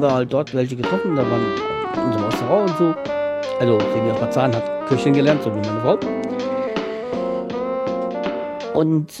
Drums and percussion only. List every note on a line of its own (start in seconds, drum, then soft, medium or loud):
0.09 kick loud
0.09 closed hi-hat loud
0.47 closed hi-hat medium
0.84 snare loud
0.84 closed hi-hat medium
1.20 kick medium
1.20 open hi-hat soft
1.57 kick medium
1.57 closed hi-hat medium
1.94 kick loud
1.94 closed hi-hat medium
2.18 closed hi-hat soft
2.31 snare loud
2.31 closed hi-hat loud
2.67 closed hi-hat medium
3.05 kick loud
3.05 closed hi-hat loud
3.43 closed hi-hat medium
3.80 snare loud
3.80 closed hi-hat loud
4.16 kick medium
4.16 closed hi-hat medium
4.53 kick medium
4.53 closed hi-hat medium
4.91 closed hi-hat medium
5.14 closed hi-hat medium
5.27 snare loud
5.27 closed hi-hat loud
5.64 closed hi-hat medium
6.02 kick loud
6.02 closed hi-hat loud
6.39 closed hi-hat medium
6.76 snare loud
6.76 closed hi-hat medium
7.13 kick medium
7.13 closed hi-hat medium
7.50 kick medium
7.50 closed hi-hat medium
7.86 kick loud
7.86 closed hi-hat medium
8.11 closed hi-hat soft
8.23 snare loud
8.23 closed hi-hat loud
8.60 closed hi-hat medium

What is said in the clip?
wir halt dort welche getroffen. Da waren in so einem Restaurant und so. Also Seni aus Marzahn hat Köchin gelernt, so wie meine Frau. Und